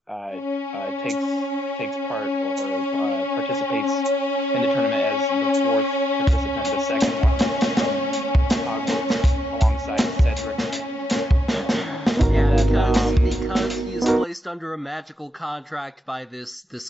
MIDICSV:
0, 0, Header, 1, 5, 480
1, 0, Start_track
1, 0, Key_signature, 5, "minor"
1, 0, Tempo, 740741
1, 229, Time_signature, 4, 2, 24, 8
1, 9228, End_track
2, 0, Start_track
2, 0, Title_t, "Reed electric piano"
2, 0, Program_c, 0, 4
2, 7887, Note_on_c, 0, 59, 83
2, 7901, Note_on_c, 0, 63, 73
2, 7913, Note_on_c, 0, 66, 74
2, 7927, Note_on_c, 0, 70, 88
2, 8034, Control_c, 0, 64, 127
2, 9074, Note_off_c, 0, 59, 0
2, 9081, Note_off_c, 0, 63, 0
2, 9086, Note_on_c, 0, 59, 88
2, 9088, Note_off_c, 0, 66, 0
2, 9094, Note_off_c, 0, 70, 0
2, 9099, Note_on_c, 0, 63, 79
2, 9112, Note_on_c, 0, 66, 84
2, 9126, Note_on_c, 0, 70, 95
2, 9228, Note_off_c, 0, 59, 0
2, 9228, Note_off_c, 0, 63, 0
2, 9228, Note_off_c, 0, 66, 0
2, 9228, Note_off_c, 0, 70, 0
2, 9228, End_track
3, 0, Start_track
3, 0, Title_t, "String section"
3, 0, Program_c, 1, 48
3, 222, Note_on_c, 1, 61, 71
3, 7917, Note_off_c, 1, 61, 0
3, 9228, End_track
4, 0, Start_track
4, 0, Title_t, "Fingered electric bass"
4, 0, Program_c, 2, 33
4, 7914, Note_on_c, 2, 32, 94
4, 9228, Note_off_c, 2, 32, 0
4, 9228, End_track
5, 0, Start_track
5, 0, Title_t, "Drums"
5, 709, Note_on_c, 9, 82, 61
5, 774, Note_off_c, 9, 82, 0
5, 1665, Note_on_c, 9, 82, 69
5, 1730, Note_off_c, 9, 82, 0
5, 2627, Note_on_c, 9, 82, 60
5, 2692, Note_off_c, 9, 82, 0
5, 3590, Note_on_c, 9, 82, 69
5, 3655, Note_off_c, 9, 82, 0
5, 4065, Note_on_c, 9, 36, 95
5, 4070, Note_on_c, 9, 42, 76
5, 4130, Note_off_c, 9, 36, 0
5, 4134, Note_off_c, 9, 42, 0
5, 4308, Note_on_c, 9, 42, 58
5, 4373, Note_off_c, 9, 42, 0
5, 4539, Note_on_c, 9, 42, 68
5, 4550, Note_on_c, 9, 38, 106
5, 4550, Note_on_c, 9, 82, 63
5, 4604, Note_off_c, 9, 42, 0
5, 4615, Note_off_c, 9, 38, 0
5, 4615, Note_off_c, 9, 82, 0
5, 4687, Note_on_c, 9, 36, 82
5, 4752, Note_off_c, 9, 36, 0
5, 4789, Note_on_c, 9, 42, 71
5, 4800, Note_on_c, 9, 38, 97
5, 4854, Note_off_c, 9, 42, 0
5, 4864, Note_off_c, 9, 38, 0
5, 4931, Note_on_c, 9, 42, 75
5, 4938, Note_on_c, 9, 38, 90
5, 4996, Note_off_c, 9, 42, 0
5, 5003, Note_off_c, 9, 38, 0
5, 5034, Note_on_c, 9, 42, 61
5, 5036, Note_on_c, 9, 38, 94
5, 5099, Note_off_c, 9, 42, 0
5, 5101, Note_off_c, 9, 38, 0
5, 5269, Note_on_c, 9, 42, 62
5, 5334, Note_off_c, 9, 42, 0
5, 5410, Note_on_c, 9, 36, 85
5, 5474, Note_off_c, 9, 36, 0
5, 5508, Note_on_c, 9, 82, 69
5, 5509, Note_on_c, 9, 42, 83
5, 5513, Note_on_c, 9, 38, 100
5, 5573, Note_off_c, 9, 82, 0
5, 5574, Note_off_c, 9, 42, 0
5, 5578, Note_off_c, 9, 38, 0
5, 5749, Note_on_c, 9, 42, 57
5, 5755, Note_on_c, 9, 38, 45
5, 5813, Note_off_c, 9, 42, 0
5, 5819, Note_off_c, 9, 38, 0
5, 5898, Note_on_c, 9, 38, 55
5, 5962, Note_off_c, 9, 38, 0
5, 5986, Note_on_c, 9, 36, 89
5, 5992, Note_on_c, 9, 42, 83
5, 6051, Note_off_c, 9, 36, 0
5, 6056, Note_off_c, 9, 42, 0
5, 6225, Note_on_c, 9, 42, 63
5, 6233, Note_on_c, 9, 36, 89
5, 6290, Note_off_c, 9, 42, 0
5, 6298, Note_off_c, 9, 36, 0
5, 6465, Note_on_c, 9, 82, 61
5, 6467, Note_on_c, 9, 42, 81
5, 6473, Note_on_c, 9, 38, 104
5, 6530, Note_off_c, 9, 82, 0
5, 6532, Note_off_c, 9, 42, 0
5, 6538, Note_off_c, 9, 38, 0
5, 6605, Note_on_c, 9, 36, 95
5, 6670, Note_off_c, 9, 36, 0
5, 6717, Note_on_c, 9, 42, 62
5, 6781, Note_off_c, 9, 42, 0
5, 6858, Note_on_c, 9, 38, 36
5, 6923, Note_off_c, 9, 38, 0
5, 6950, Note_on_c, 9, 42, 81
5, 7015, Note_off_c, 9, 42, 0
5, 7191, Note_on_c, 9, 42, 63
5, 7199, Note_on_c, 9, 38, 45
5, 7256, Note_off_c, 9, 42, 0
5, 7264, Note_off_c, 9, 38, 0
5, 7327, Note_on_c, 9, 36, 79
5, 7392, Note_off_c, 9, 36, 0
5, 7442, Note_on_c, 9, 38, 49
5, 7506, Note_off_c, 9, 38, 0
5, 7574, Note_on_c, 9, 38, 52
5, 7639, Note_off_c, 9, 38, 0
5, 7818, Note_on_c, 9, 38, 81
5, 7883, Note_off_c, 9, 38, 0
5, 7911, Note_on_c, 9, 36, 100
5, 7911, Note_on_c, 9, 42, 83
5, 7976, Note_off_c, 9, 36, 0
5, 7976, Note_off_c, 9, 42, 0
5, 8150, Note_on_c, 9, 42, 69
5, 8215, Note_off_c, 9, 42, 0
5, 8385, Note_on_c, 9, 42, 81
5, 8399, Note_on_c, 9, 38, 106
5, 8450, Note_off_c, 9, 42, 0
5, 8464, Note_off_c, 9, 38, 0
5, 8533, Note_on_c, 9, 36, 89
5, 8597, Note_off_c, 9, 36, 0
5, 8628, Note_on_c, 9, 42, 60
5, 8693, Note_off_c, 9, 42, 0
5, 8781, Note_on_c, 9, 38, 53
5, 8846, Note_off_c, 9, 38, 0
5, 8878, Note_on_c, 9, 42, 76
5, 8943, Note_off_c, 9, 42, 0
5, 9110, Note_on_c, 9, 42, 65
5, 9175, Note_off_c, 9, 42, 0
5, 9228, End_track
0, 0, End_of_file